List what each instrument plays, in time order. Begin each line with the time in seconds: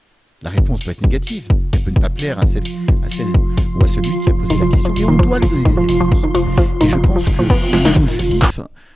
0.58 synth drone F3 F4, kick
0.81 open hi-hat
1.04 kick
1.27 open hi-hat
1.50 kick
1.73 kick, open hi-hat
1.96 kick
2.19 open hi-hat
2.42 kick
2.65 open hi-hat
2.88 kick
3.12 open hi-hat
3.35 kick
3.58 kick, open hi-hat
3.81 kick
4.04 open hi-hat
4.27 synth arpeggio sound F3, kick
4.50 sub bass F1, synth arpeggio sound D#3, open hi-hat
4.62 sub bass F1, synth arpeggio sound F3
4.73 kick
4.85 synth arpeggio sound F3
4.96 sub bass F1, open hi-hat
5.08 sub bass F1, synth arpeggio sound D#3
5.19 synth arpeggio sound F3, kick
5.42 sub bass F1, synth arpeggio sound F3, kick, open hi-hat
5.54 sub bass F1
5.65 synth arpeggio sound D#3, kick
5.77 synth arpeggio sound F3
5.88 sub bass F1, open hi-hat
6.00 sub bass F1, synth arpeggio sound F3
6.12 kick
6.23 synth arpeggio sound D#3
6.35 sub bass F1, synth arpeggio sound F3, open hi-hat
6.46 sub bass F1
6.58 synth arpeggio sound F3, kick
6.81 sub bass F1, synth arpeggio sound D#3, open hi-hat
6.93 sub bass F1, synth arpeggio sound F3
7.04 kick, reverse cymbal
7.16 synth arpeggio sound F3
7.27 sub bass F1, kick, open hi-hat
7.39 sub bass F1, synth arpeggio sound F3
7.50 synth arpeggio sound B3, kick
7.73 sub bass F1, synth arpeggio sound F3, snare, open hi-hat
7.85 sub bass F1, synth arpeggio sound D#3, snare
7.96 synth drone F3 F4, synth arpeggio sound F3, analog synth pad C4, kick, closed hi-hat, crash
8.08 closed hi-hat
8.19 sub bass F1, synth arpeggio sound F3, open hi-hat
8.31 sub bass F1, analog synth pad G#4, closed hi-hat
8.42 synth arpeggio sound D#3, kick, clap, closed hi-hat